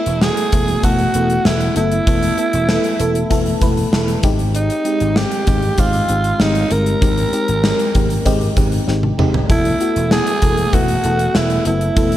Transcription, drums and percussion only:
0.06 closed hi-hat
0.21 snare
0.37 closed hi-hat
0.52 kick, closed hi-hat
0.68 closed hi-hat
0.83 kick, closed hi-hat
0.99 closed hi-hat
1.14 closed hi-hat
1.30 closed hi-hat
1.45 snare
1.60 closed hi-hat
1.76 closed hi-hat
1.92 closed hi-hat
2.07 kick, closed hi-hat
2.23 closed hi-hat
2.38 closed hi-hat
2.53 closed hi-hat
2.69 snare
2.84 closed hi-hat
3.00 closed hi-hat
3.15 closed hi-hat
3.31 kick, closed hi-hat
3.46 closed hi-hat
3.61 kick, closed hi-hat
3.77 closed hi-hat
3.93 snare
4.08 closed hi-hat
4.23 kick, closed hi-hat
4.39 closed hi-hat
4.55 closed hi-hat
4.70 closed hi-hat
4.85 closed hi-hat
5.00 closed hi-hat
5.16 snare
5.31 closed hi-hat
5.47 kick, closed hi-hat
5.62 closed hi-hat
5.78 kick, closed hi-hat
5.93 closed hi-hat
6.09 closed hi-hat
6.24 closed hi-hat
6.40 snare
6.55 closed hi-hat
6.71 closed hi-hat
6.86 closed hi-hat
7.02 kick, closed hi-hat
7.17 closed hi-hat
7.33 closed hi-hat
7.48 closed hi-hat
7.64 snare
7.79 closed hi-hat
7.95 kick, closed hi-hat
8.10 closed hi-hat
8.26 kick, closed hi-hat
8.41 closed hi-hat
8.57 kick, closed hi-hat
8.72 closed hi-hat
8.88 snare
9.03 high tom
9.19 mid tom
9.34 floor tom
9.50 kick, closed hi-hat
9.65 closed hi-hat
9.80 closed hi-hat
9.96 closed hi-hat
10.11 snare
10.27 closed hi-hat
10.42 kick, closed hi-hat
10.57 closed hi-hat
10.73 kick, closed hi-hat
10.88 closed hi-hat
11.04 closed hi-hat
11.19 closed hi-hat
11.35 snare
11.50 closed hi-hat
11.65 closed hi-hat
11.81 closed hi-hat
11.96 kick, closed hi-hat
12.12 closed hi-hat

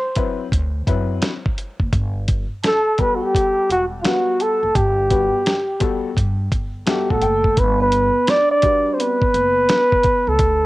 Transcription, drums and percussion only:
0.15 kick, closed hi-hat
0.52 kick, closed hi-hat
0.87 kick, closed hi-hat
1.22 snare, closed hi-hat
1.46 kick
1.58 closed hi-hat
1.80 kick
1.93 kick, closed hi-hat
2.28 kick, closed hi-hat
2.64 snare, closed hi-hat
2.98 kick, closed hi-hat
3.35 kick, closed hi-hat
3.70 closed hi-hat
4.05 snare, closed hi-hat
4.40 closed hi-hat
4.75 kick, closed hi-hat
5.11 kick, closed hi-hat
5.46 snare, closed hi-hat
5.80 kick, closed hi-hat
6.17 kick, closed hi-hat
6.52 kick, closed hi-hat
6.87 snare, closed hi-hat
7.10 kick
7.21 closed hi-hat
7.44 kick
7.57 kick, closed hi-hat
7.92 closed hi-hat
8.27 snare, closed hi-hat
8.62 kick, closed hi-hat
9.00 closed hi-hat
9.22 kick
9.34 closed hi-hat
9.69 snare, closed hi-hat
9.92 kick
10.04 kick, closed hi-hat
10.39 kick, closed hi-hat

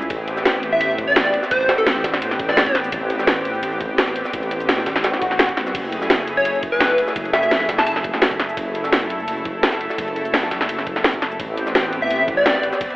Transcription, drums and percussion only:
0.02 cabasa
0.10 kick, closed hi-hat, ride, cabasa
0.28 closed hi-hat, ride, cabasa
0.37 snare, cabasa
0.45 snare, closed hi-hat, ride, cabasa
0.63 closed hi-hat, ride
0.72 cabasa
0.81 closed hi-hat, ride, cabasa
0.90 cabasa
0.98 kick, closed hi-hat, ride
1.16 snare, closed hi-hat, ride, cabasa
1.25 snare, closed hi-hat
1.34 closed hi-hat, ride
1.43 snare, cabasa
1.51 kick, closed hi-hat, ride, cabasa
1.61 ride
1.69 snare, closed hi-hat, ride, cabasa
1.78 closed hi-hat, cabasa
1.87 snare, closed hi-hat, ride, cabasa
1.96 snare
2.04 kick, snare, open hi-hat, ride
2.13 snare, closed hi-hat, cabasa
2.22 closed hi-hat, ride, cabasa
2.31 snare, cabasa
2.39 kick, closed hi-hat, ride
2.49 snare
2.57 snare, closed hi-hat, ride, cabasa
2.66 kick, closed hi-hat
2.75 snare, closed hi-hat, ride
2.84 cabasa
2.92 kick, closed hi-hat, ride, cabasa
3.10 closed hi-hat, ride, cabasa
3.19 snare, cabasa
3.27 snare, closed hi-hat, ride, cabasa
3.45 closed hi-hat, ride
3.55 cabasa
3.63 closed hi-hat, ride, cabasa
3.72 cabasa
3.81 kick, closed hi-hat, ride
3.98 snare, closed hi-hat, ride, cabasa
4.08 snare, closed hi-hat
4.16 closed hi-hat, ride
4.25 snare, cabasa
4.33 kick, closed hi-hat, ride, cabasa
4.43 ride
4.51 closed hi-hat, ride, cabasa
4.60 closed hi-hat, cabasa
4.69 snare, closed hi-hat, open hi-hat, cabasa
4.78 snare
4.86 kick, snare, open hi-hat, ride
4.96 snare, closed hi-hat, cabasa
5.04 snare, closed hi-hat, ride, cabasa
5.14 snare, cabasa
5.22 kick, closed hi-hat, ride
5.31 snare
5.39 snare, closed hi-hat, ride, cabasa
5.49 kick, closed hi-hat, cabasa
5.57 snare, closed hi-hat, ride
5.67 snare, cabasa
5.75 kick, closed hi-hat, crash, ride, cabasa
5.92 closed hi-hat, ride, cabasa
6.02 snare, cabasa
6.10 snare, closed hi-hat, ride, cabasa
6.27 closed hi-hat, ride
6.37 cabasa
6.45 closed hi-hat, ride, cabasa
6.54 cabasa
6.63 kick, closed hi-hat, ride
6.80 snare, closed hi-hat, ride, cabasa
6.90 snare, closed hi-hat
6.98 closed hi-hat, ride
7.08 snare, cabasa
7.16 kick, closed hi-hat, ride, cabasa
7.25 ride
7.33 snare, closed hi-hat, ride, cabasa
7.43 closed hi-hat, cabasa
7.51 snare, closed hi-hat, ride, cabasa
7.60 snare
7.69 kick, snare, open hi-hat, ride
7.78 snare, closed hi-hat, cabasa
7.87 closed hi-hat, ride, cabasa
7.96 snare, cabasa
8.04 kick, closed hi-hat, ride
8.13 snare
8.22 snare, closed hi-hat, ride, cabasa
8.31 kick, closed hi-hat
8.39 snare, closed hi-hat, ride
8.49 cabasa
8.57 kick, closed hi-hat, ride, cabasa
8.75 closed hi-hat, ride, cabasa
8.84 snare, cabasa
8.92 snare, closed hi-hat, ride, cabasa
9.10 closed hi-hat, ride
9.20 cabasa
9.28 closed hi-hat, ride, cabasa
9.37 cabasa
9.45 kick, closed hi-hat, ride
9.63 snare, closed hi-hat, ride, cabasa
9.73 snare, closed hi-hat
9.81 closed hi-hat, ride
9.90 snare, cabasa
9.98 kick, closed hi-hat, ride, cabasa
10.08 ride
10.16 closed hi-hat, ride, cabasa
10.25 closed hi-hat, cabasa
10.34 snare, closed hi-hat, open hi-hat, cabasa
10.43 snare
10.51 kick, snare, open hi-hat, ride
10.61 snare, closed hi-hat, cabasa
10.69 closed hi-hat, ride, cabasa
10.79 snare, cabasa
10.87 kick, closed hi-hat, ride
10.96 snare
11.04 snare, closed hi-hat, ride, cabasa
11.14 kick, closed hi-hat
11.22 snare, closed hi-hat, ride
11.31 cabasa
11.40 kick, closed hi-hat, ride, cabasa
11.57 closed hi-hat, ride, cabasa
11.67 snare, cabasa
11.75 snare, closed hi-hat, ride, cabasa
11.93 closed hi-hat, ride
12.02 cabasa
12.11 closed hi-hat, ride, cabasa
12.20 cabasa
12.28 kick, closed hi-hat, ride
12.46 snare, closed hi-hat, ride, cabasa
12.55 snare, closed hi-hat
12.63 closed hi-hat, ride
12.73 snare, cabasa
12.81 kick, closed hi-hat, ride, cabasa
12.90 ride

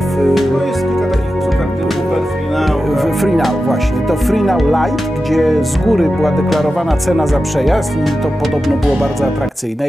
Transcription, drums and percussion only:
0.37 snare, closed hi-hat
1.13 kick, closed hi-hat
1.52 kick
1.90 snare, closed hi-hat
2.67 kick, closed hi-hat
3.44 snare, closed hi-hat
3.83 kick
4.21 kick, closed hi-hat
4.60 kick
4.98 snare, closed hi-hat
5.75 kick, closed hi-hat
6.52 snare, closed hi-hat
6.91 kick
7.29 kick, closed hi-hat
7.67 kick
8.06 snare
8.44 mid tom
8.64 floor tom
8.83 kick, crash

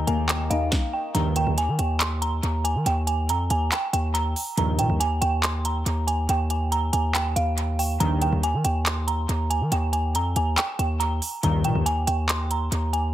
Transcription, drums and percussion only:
0.07 closed hi-hat
0.29 clap, closed hi-hat
0.51 closed hi-hat
0.72 kick, snare
1.15 closed hi-hat
1.36 closed hi-hat
1.58 closed hi-hat
1.79 closed hi-hat
2.00 clap, closed hi-hat
2.22 closed hi-hat
2.43 closed hi-hat
2.65 closed hi-hat
2.86 closed hi-hat
3.07 closed hi-hat
3.29 closed hi-hat
3.50 closed hi-hat
3.72 clap, closed hi-hat
3.93 closed hi-hat
4.15 closed hi-hat
4.36 open hi-hat
4.57 closed hi-hat
4.79 closed hi-hat
5.01 closed hi-hat
5.22 closed hi-hat
5.43 clap, closed hi-hat
5.65 closed hi-hat
5.86 closed hi-hat
6.08 closed hi-hat
6.29 closed hi-hat
6.50 closed hi-hat
6.72 closed hi-hat
6.93 closed hi-hat
7.15 clap, closed hi-hat
7.36 closed hi-hat
7.58 closed hi-hat
7.79 open hi-hat
8.00 closed hi-hat
8.21 closed hi-hat
8.43 closed hi-hat
8.65 closed hi-hat
8.86 clap, closed hi-hat
9.08 closed hi-hat
9.29 closed hi-hat
9.51 closed hi-hat
9.72 closed hi-hat
9.93 closed hi-hat
10.15 closed hi-hat
10.36 closed hi-hat
10.58 clap, closed hi-hat
10.79 closed hi-hat
11.00 closed hi-hat
11.22 open hi-hat
11.43 closed hi-hat
11.64 closed hi-hat
11.86 closed hi-hat
12.07 closed hi-hat
12.29 clap, closed hi-hat
12.51 closed hi-hat
12.72 closed hi-hat
12.93 closed hi-hat

